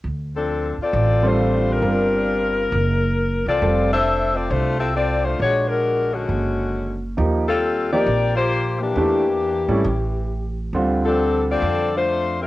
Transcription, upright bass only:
X:1
M:4/4
L:1/8
Q:"Swing" 1/4=135
K:Dm
V:1 name="Upright bass" clef=bass
D,,3 z A,,,4 | G,,,4 ^F,,,3 C,, | F,,,4 C,,4 | B,,,4 ^F,,,4 |
_E,,4 B,,,4 | E,,3 ^G,,, A,,,4 | D,,4 F,,4 |]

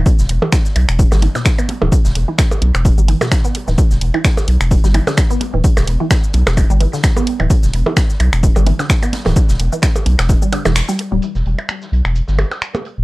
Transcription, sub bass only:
X:1
M:4/4
L:1/16
Q:"Swing 16ths" 1/4=129
K:Em
V:1 name="Sub bass" clef=bass
z E,,, E,,, z3 B,,, E,,, z G,,, z4 z D,,, | z E,,, E,,, z3 B,,, E,,, z G,,, z4 z D,,, | z E,,, E,,, z3 B,,, E,,, z G,,, z4 z D,,, | z E,,, E,,, z3 B,,, E,,, z G,,, z4 z D,,, |
z E,,, E,,, z3 B,,, E,,, z G,,, z4 z D,,, | z E,,, E,,, z3 B,,, E,,, z3 E,,, z3 D,,, | z E,,, E,,, z3 B,,, E,,, z G,,, z4 z D,,, |]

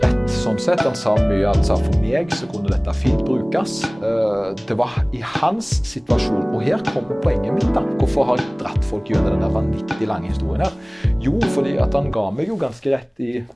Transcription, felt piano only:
X:1
M:4/4
L:1/16
Q:"Swing 16ths" 1/4=79
K:D
V:1 name="Felt piano"
B2 z2 e2 d8 z2 | z16 | z4 z [CA] [DB] [B,G]2 z6 z | z16 |]
V:2 name="Felt piano"
[F,A,B,]6 z2 [C,E,F,]2 z6 | [D,F,A,CE]16 | [D,G,A,B,F]8 [D,G,A,B,E]8 | [F,A,CDE]12 [D,F,A,CF]4 |]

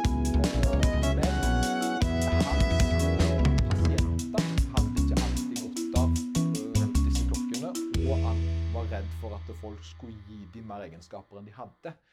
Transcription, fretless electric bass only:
X:1
M:5/4
L:1/16
Q:1/4=152
K:E
V:1 name="Fretless electric bass" clef=bass
C,,3 C,, z ^A,,, z C,,2 C,,3 C,,2 A,,,2 z4 | E,,3 E,, z C,, z E,,2 E,,3 E,,2 C,,2 F,,2 E,,2 | E,,2 z2 E,2 z2 G,, z C,,2 B,,,2 z6 | E,,2 z2 E,2 z2 G,, z C,,2 B,,,2 z6 |
E,,16- E,,4- | E,,16- E,,4 |]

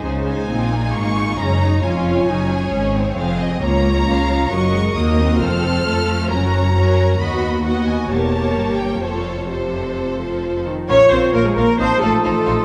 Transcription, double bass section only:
X:1
M:4/4
L:1/8
Q:1/4=134
K:Db
V:1 name="Double bass section" clef=bass
D,,2 B,,,2 A,,,2 G,,,2 | F,,,2 G,,,2 A,,,2 F,,,2 | [K:Bbm] D,,2 D,,2 G,,,2 E,,2 | F,,,2 F,,2 G,,,2 G,,2 |
^D,,4 =E,,,2 =G,,,2 | F,,,6- F,,, z | B,,, B,,, B,,, B,,, =A,,, A,,, A,,, A,,, |]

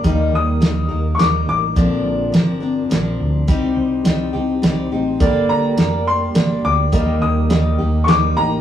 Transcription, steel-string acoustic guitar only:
X:1
M:3/4
L:1/8
Q:1/4=104
K:Eblyd
V:1 name="Steel-string acoustic guitar"
[E,G,B,EB]2 [G,B,EB] [B,EB] [G,B,EB]2 | [B,,D,F,CDB]2 [F,CDB] [F,CDB] [F,CDB]2 | [C,G,CEG]2 [G,CEG] [CEG] [G,CEG] [CEG] | [G,,D,G,B,DG]2 [G,B,DG]2 [G,B,DG]2 |
[E,G,B,EG]2 [G,B,EG] [B,EG] [G,B,EG] [B,EG] |]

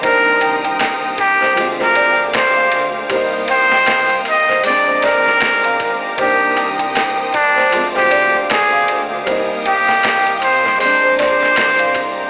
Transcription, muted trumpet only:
X:1
M:4/4
L:1/16
Q:"Swing 16ths" 1/4=78
K:Cm
V:1 name="Muted trumpet"
B3 z3 G3 B3 c3 z | z2 c4 e2 d2 B4- B z | G3 z3 D3 G3 A3 z | z2 G4 c2 c2 c4- c z |]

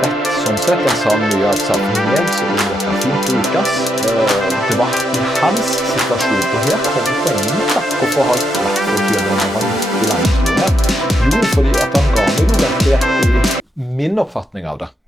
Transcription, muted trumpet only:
X:1
M:4/4
L:1/16
Q:1/4=141
K:C
V:1 name="Muted trumpet"
z2 d z6 c c A z4 | z2 G G G3 z8 z | z2 d z6 c c A z2 G z | z2 A z6 z c4 z2 |
z2 d z6 c c A z4 | z2 G G G3 z8 z | z2 d z6 c c A z2 G z | z2 A z6 z c4 z2 |]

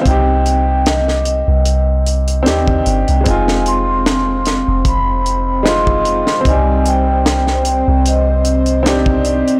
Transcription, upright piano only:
X:1
M:4/4
L:1/8
Q:"Swing 16ths" 1/4=75
K:Cm
V:1 name="Upright piano"
[CEG]6 [CDEG]2 | [A,CEF]6 [A,CEF]2 | [G,CE]6 [CDEG]2 |]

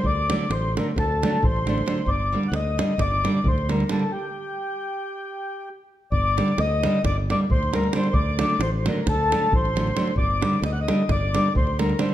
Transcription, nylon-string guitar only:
X:1
M:9/8
L:1/8
Q:3/8=89
K:Gm
V:1 name="Nylon-string guitar" clef=bass
z [D,^F,A,D] z [D,F,A,D] z [D,F,A,D] z [D,F,A,D] [D,F,A,D] | z [D,G,B,D] z [D,G,B,D] z [D,G,B,D] z [D,G,B,D] [D,G,B,D] | z8 z | z [D,G,B,D] z [D,G,B,D] z [D,G,B,D] z [D,G,B,D] [D,G,B,D] |
z [D,^F,A,D] z [D,F,A,D] z [D,F,A,D] z [D,F,A,D] [D,F,A,D] | z [D,G,B,D] z [D,G,B,D] z [D,G,B,D] z [D,G,B,D] [D,G,B,D] |]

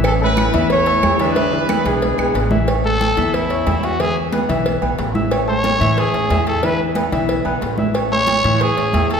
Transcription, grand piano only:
X:1
M:4/4
L:1/8
Q:1/4=182
K:A
V:1 name="Grand piano"
[E,Ee] [A,Ac]2 [E,Ee]2 [A,Ac]2 [E,Ee] | [E,Ee] [E,Ee]2 [G,GB]2 [G,GB] [G,GB] [E,Ee] | [Ccc'] [A,Aa]2 [E,Ee]2 [Ccc'] [Eee']2 | [E,Ee]2 [B,Bb] [E,Ee]2 [B,Bb]2 [Eee'] |
[Ccc'] [A,Aa]2 [E,Ee]2 [Ccc'] [Eee']2 | [E,Ee]2 [B,Bb] [E,Ee]2 [B,Bb]2 [Eee'] | [Ccc'] [A,Aa]2 [E,Ee]2 [Ccc'] [Eee']2 |]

